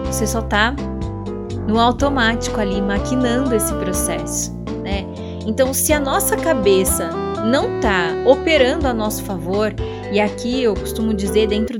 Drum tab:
CC |--------|--------|--------|--------|
HH |xxxxxxxx|xxxxxxxx|xxxxxxxx|xxxxxxxx|
SD |r--r---r|--r-r---|r--r---r|--r-r---|
BD |o--oo--o|o--oo--o|o--oo--o|o--oo--o|

CC |--------|x-------|
HH |xxxxxxxx|-xxxxxxx|
SD |r--r---r|--r-r---|
BD |o--oo--o|o--oo--o|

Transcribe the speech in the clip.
você só está no automático ali, maquinando esse processo, né? Então, se a nossa cabeça não está operando a nosso favor, e aqui eu costumo dizer dentro